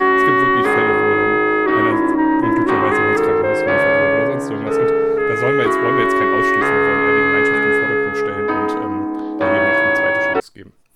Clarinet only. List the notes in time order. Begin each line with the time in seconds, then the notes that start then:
Already playing: F#4
0.65 G#4
1.67 F#4
1.92 E4
2.17 D#4
2.41 E4
2.66 F#4
2.92 G#4
3.16 A4
3.43 C5
3.67 C#5
4.68 A4
5.17 G#4
5.67 F#4
6.62 G#4
9.41 C#5
10.35 A4